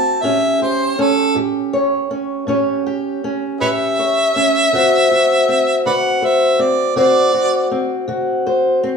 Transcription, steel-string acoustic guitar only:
0.00 0.24 C4 medium
0.00 0.19 F#4 medium
0.00 0.19 C5 medium
0.23 0.91 A2 medium
0.23 0.97 C#4 medium
0.23 0.60 G4 medium
0.62 1.35 G4 medium
0.99 2.09 C#4 medium
1.35 2.03 A2 medium
1.35 2.47 G4 medium
1.73 2.48 C#5 medium
2.11 2.47 C#4 medium
2.47 3.15 A2 medium
2.47 3.23 C#4 medium
2.47 2.85 G4 medium
2.47 3.98 C#5 medium
2.86 3.60 G4 medium
3.24 4.35 C#4 medium
3.61 4.28 A2 medium
3.61 4.68 G4 medium
3.99 4.69 C#5 medium
4.36 4.68 C#4 medium
4.73 5.40 D3 medium
4.73 5.48 C4 medium
4.73 5.10 F#4 medium
4.73 6.22 C5 medium
5.11 5.85 F#4 medium
5.48 6.59 C4 medium
5.86 6.53 D3 medium
5.86 6.96 F#4 medium
6.22 6.98 C5 medium
6.59 6.96 C4 medium
6.96 7.64 D3 medium
6.96 7.70 C4 medium
6.96 7.33 F#4 medium
6.96 8.45 C5 medium
7.34 8.07 F#4 medium
7.71 8.82 C4 medium
8.08 8.76 D3 medium
8.08 8.97 F#4 medium
8.47 8.97 C5 medium
8.83 8.97 C4 medium

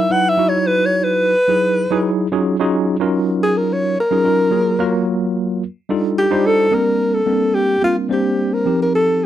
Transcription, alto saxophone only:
0.00 0.14 E5 medium
0.12 0.31 F#5 loud
0.29 0.50 E5 loud
0.49 0.69 C#5 medium
0.67 0.87 B4 loud
0.86 1.06 C#5 medium
1.04 2.11 B4 loud
3.43 3.59 G#4 loud
3.58 3.74 A#4 medium
3.73 3.98 C#5 medium
4.00 5.06 A#4 loud
6.18 6.48 G4 loud
6.46 6.75 A4 loud
6.74 7.15 A#4 loud
7.14 7.56 A4 medium
7.54 7.83 G4 medium
7.84 7.96 F4 medium
8.13 8.55 G4 medium
8.53 8.81 A#4 medium
8.82 8.94 A#4 medium
8.95 9.26 A4 loud

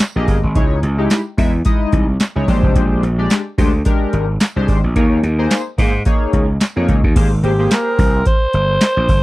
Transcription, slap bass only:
0.16 0.26 A#1 medium
0.28 0.41 G1 medium
0.43 0.57 G#1 medium
0.55 0.79 C#2 loud
0.83 1.06 C#2 loud
1.38 1.61 E2 medium
1.93 2.16 C2 loud
2.36 2.46 C#2 medium
2.48 2.61 A#1 loud
2.63 2.74 F1 medium
2.76 2.99 A#1 loud
3.03 3.26 A#1 loud
3.58 3.81 D2 medium
4.13 4.36 G#1 medium
4.56 4.66 C2 medium
4.68 4.81 G#1 medium
4.84 4.94 A#1 medium
4.96 5.19 D#2 loud
5.23 5.46 D#2 medium
5.78 6.02 G#2 medium
6.33 6.56 C#2 medium
6.77 6.87 F2 medium
6.88 7.01 C#2 medium
7.04 7.14 D#2 medium
7.16 7.39 G#1 loud
7.43 7.67 G#1 medium
7.99 8.22 C2 medium
8.54 8.77 G1 medium
8.97 9.07 A#1 medium
9.09 9.22 G1 medium

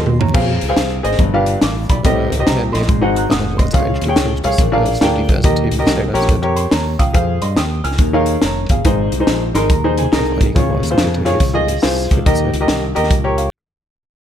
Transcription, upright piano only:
0.00 0.18 D#5 medium
0.00 0.18 C6 medium
0.20 0.60 C#5 medium
0.20 0.60 A#5 medium
0.34 0.61 G#4 medium
0.34 0.61 C5 medium
0.34 0.61 F5 medium
0.69 0.90 G#4 medium
0.69 0.90 C5 medium
0.69 0.90 F5 medium
1.03 1.19 G#4 medium
1.03 1.19 C5 medium
1.03 1.19 D#5 loud
1.20 1.86 G2 medium
1.34 1.54 D4 medium
1.34 1.55 F4 medium
1.34 1.55 G4 medium
1.34 1.55 B4 medium
1.34 1.55 F5 loud
1.64 1.89 F5 medium
1.64 1.89 D6 medium
1.90 2.30 D5 medium
1.90 2.30 B5 medium
2.04 2.70 C3 medium
2.04 2.31 G4 medium
2.04 2.32 C5 medium
2.04 2.32 D#5 medium
2.39 2.60 G4 medium
2.39 2.60 C5 medium
2.39 2.47 D#5 medium
2.47 2.73 A#5 medium
2.73 3.14 D#5 medium
2.73 3.14 C6 medium
2.88 3.55 G#2 medium
3.01 3.23 D#4 medium
3.01 3.24 F#4 medium
3.01 3.24 G#4 medium
3.01 3.24 C5 medium
3.01 3.17 F#5 medium
3.17 3.31 A#5 medium
3.17 3.31 F#6 medium
3.31 3.58 F#5 medium
3.31 3.57 D#6 medium
3.58 3.99 D#5 medium
3.58 3.99 C6 medium
3.73 4.40 C#3 medium
3.73 4.01 G#4 medium
3.73 4.01 C#5 medium
3.73 4.01 F5 loud
4.08 4.30 G#4 medium
4.08 4.30 C#5 medium
4.08 4.30 G5 medium
4.44 4.59 G#4 medium
4.44 4.60 C#5 medium
4.44 4.60 F5 loud
4.59 5.25 A#2 medium
4.72 4.94 D4 medium
4.72 4.94 F4 medium
4.72 4.94 G#4 medium
4.72 4.94 A#4 medium
4.72 4.94 F5 medium
5.01 5.34 D4 medium
5.01 5.34 F4 medium
5.01 5.34 G#4 medium
5.01 5.34 A#4 medium
5.01 5.34 G5 medium
5.44 6.10 D#3 medium
5.44 5.71 G4 medium
5.44 5.71 A#4 medium
5.44 5.72 D#5 medium
5.79 6.00 G4 medium
5.79 6.00 A#4 medium
5.79 6.01 D#5 medium
6.13 6.29 G4 medium
6.13 6.29 A#4 medium
6.13 6.30 C#5 loud
6.42 6.64 G4 medium
6.42 6.64 A#4 medium
6.42 6.65 C#5 medium
6.56 6.71 C6 medium
6.72 6.98 C#5 medium
6.72 6.97 A#5 medium
6.99 7.13 F5 medium
6.99 7.40 G5 medium
6.99 7.40 D#6 medium
7.13 7.41 G#4 medium
7.13 7.41 C5 medium
7.13 7.42 F5 loud
7.42 7.57 D#5 medium
7.42 7.57 C6 medium
7.57 7.83 G5 medium
7.57 7.83 D#6 medium
7.84 8.25 G#5 medium
7.84 8.25 F6 medium
7.99 8.65 D#3 medium
8.13 8.35 D#4 medium
8.13 8.35 G#4 medium
8.13 8.35 A#4 medium
8.13 8.35 C#5 medium
8.13 8.35 F5 loud
8.43 8.69 C#5 medium
8.43 8.69 A#5 medium
8.70 8.84 G#4 medium
8.70 9.11 F5 medium
8.85 9.51 G#2 medium
8.85 9.12 D#4 medium
8.85 9.12 G#4 medium
8.85 9.12 C5 medium
9.20 9.41 D#4 medium
9.20 9.41 G#4 medium
9.20 9.42 C5 medium
9.55 9.70 D#4 medium
9.55 9.70 G#4 medium
9.55 9.71 A#4 loud
9.55 9.70 C6 medium
9.71 9.96 A#5 medium
9.84 10.05 D#4 medium
9.84 10.05 G#4 medium
9.84 10.05 C5 medium
9.99 10.12 G#5 medium
10.12 10.45 D#4 medium
10.12 10.45 G#4 medium
10.12 10.45 A#4 loud
10.12 10.53 D#5 medium
10.56 11.22 C#3 medium
10.56 10.82 F4 medium
10.56 10.83 G#4 medium
10.56 10.83 C#5 medium
10.91 11.11 F4 medium
10.91 11.12 G#4 medium
10.91 11.12 C5 loud
11.25 11.40 F4 medium
11.25 11.41 G#4 medium
11.25 11.41 C#5 loud
11.54 11.75 F4 medium
11.54 11.75 G#4 medium
11.54 11.76 D#5 loud
11.82 12.15 F4 medium
11.82 12.15 G#4 medium
11.82 12.15 C5 loud
12.26 12.92 D#3 medium
12.26 12.53 G4 medium
12.26 12.53 A#4 medium
12.26 12.53 D#5 loud
12.60 12.82 G4 medium
12.60 12.82 A#4 medium
12.60 12.82 D#5 medium
12.95 13.11 G4 medium
12.95 13.11 A#4 medium
12.95 13.11 D#5 medium
13.24 13.46 G4 medium
13.24 13.46 A#4 medium
13.24 13.46 C#5 loud
13.38 13.50 F5 medium

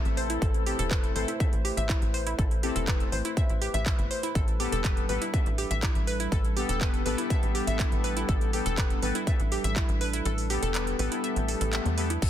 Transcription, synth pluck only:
0.17 0.21 C5 medium
0.30 0.39 E4 medium
0.42 0.46 A4 medium
0.67 0.73 G4 medium
0.79 0.85 A4 loud
0.91 1.00 B4 medium
1.16 1.19 C5 medium
1.28 1.37 E4 medium
1.40 1.44 E5 medium
1.65 1.71 G4 medium
1.77 1.83 E5 loud
1.89 1.99 E4 medium
2.14 2.18 C5 medium
2.27 2.35 E4 medium
2.39 2.42 A4 medium
2.63 2.69 G4 medium
2.76 2.82 A4 loud
2.88 2.97 B4 medium
3.12 3.16 C5 medium
3.25 3.34 E4 medium
3.37 3.41 E5 medium
3.62 3.68 G4 medium
3.74 3.80 E5 loud
3.86 3.95 E4 medium
4.11 4.14 C5 medium
4.23 4.32 E4 medium
4.35 4.39 A4 medium
4.60 4.66 G4 medium
4.72 4.78 A4 loud
4.85 4.94 B4 medium
5.09 5.13 B4 medium
5.22 5.30 E4 medium
5.34 5.37 E5 medium
5.58 5.64 G4 medium
5.71 5.77 E5 loud
5.83 5.92 E4 medium
6.07 6.11 B4 medium
6.20 6.29 E4 medium
6.32 6.36 A4 medium
6.57 6.63 G4 medium
6.69 6.75 A4 loud
6.81 6.90 B4 medium
7.06 7.09 B4 medium
7.18 7.27 E4 medium
7.30 7.34 E5 medium
7.55 7.61 G4 medium
7.67 7.73 E5 loud
7.79 7.89 E4 medium
8.04 8.08 B4 medium
8.17 8.25 E4 medium
8.29 8.32 A4 medium
8.53 8.59 G4 medium
8.66 8.72 A4 loud
8.78 8.87 B4 medium
9.03 9.06 B4 medium
9.15 9.24 E4 medium
9.27 9.31 E5 medium
9.52 9.58 G4 medium
9.64 9.70 E5 loud
9.76 9.85 E4 medium
10.01 10.05 B4 medium
10.14 10.22 E4 medium
10.26 10.29 A4 medium
10.50 10.56 G4 medium
10.63 10.68 A4 loud
10.75 10.84 B4 medium
10.99 11.03 B4 medium
11.12 11.21 E4 medium
11.24 11.27 E5 medium
11.48 11.54 A4 medium
11.61 11.70 A4 medium
11.73 11.79 E5 medium
11.98 12.04 B4 medium
12.10 12.16 E4 medium
12.22 12.26 A4 medium

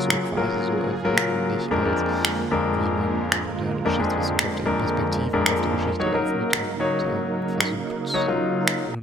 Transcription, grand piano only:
0.00 0.26 F#3 medium
0.00 0.26 F4 medium
0.00 0.26 A#4 medium
0.37 0.92 F#3 medium
0.37 0.92 F4 medium
0.37 0.92 A#4 medium
1.05 1.60 F#3 medium
1.05 1.60 F4 medium
1.05 1.60 A#4 medium
1.71 1.83 F2 medium
1.71 1.83 G#3 medium
1.71 1.83 D4 medium
1.71 1.83 A#4 medium
1.85 2.40 F2 medium
1.85 2.40 G#3 medium
1.85 2.40 D4 medium
1.85 2.40 A#4 medium
2.51 3.39 F2 medium
2.51 3.40 G#3 medium
2.51 3.40 D4 medium
2.51 3.40 A#4 medium
3.85 3.97 F2 medium
3.85 3.97 G#3 medium
3.85 3.97 D4 medium
3.85 3.97 A#4 medium
3.99 4.54 F2 medium
3.99 4.54 G#3 medium
3.99 4.54 D4 medium
3.99 4.54 G#4 medium
4.66 5.21 F2 medium
4.66 5.21 G#3 medium
4.66 5.21 D4 medium
4.66 5.21 A#4 medium
5.33 5.88 F2 medium
5.33 5.88 G#3 medium
5.33 5.88 D4 medium
5.33 5.88 A#4 medium
5.99 6.11 F#3 medium
5.99 6.11 D#4 medium
5.99 6.11 C#5 medium
6.14 6.69 F#3 medium
6.14 6.69 D#4 medium
6.14 6.69 A#4 medium
6.80 7.68 F#3 medium
6.80 7.68 D#4 medium
6.80 7.68 C#5 medium
8.14 8.25 F#3 medium
8.14 8.26 D#4 medium
8.14 8.26 C#5 medium
8.28 8.83 F#3 medium
8.28 8.83 D#4 medium
8.28 8.83 F4 medium

